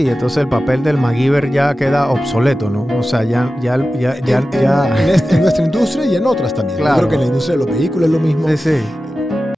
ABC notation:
X:1
M:4/4
L:1/16
Q:"Swing 16ths" 1/4=101
K:Ebm
V:1 name="Soft synth lead"
z16 | z12 z2 d2- | d2 e4 d8- d2 | c2 A6 z6 d2 |]
V:2 name="Nylon-string guitar"
[E,B,DG]3 [E,B,DG]3 [E,B,DG]3 [B,DG]3 [E,B,DG]2 [D,CEF]2- | [D,CEF]3 [D,CEF]3 [D,CEF]3 [CEF]3 [D,CEF]2 [E,B,DG]2 | [E,B,DG]3 [E,B,DG]3 [E,B,DG]4 [E,B,DG]3 [B,DG] [D,F,CE]2- | [D,F,CE]3 [D,F,CE]3 [D,F,CE]4 [D,F,CE]3 [F,CE] [D,A,CF]2 |]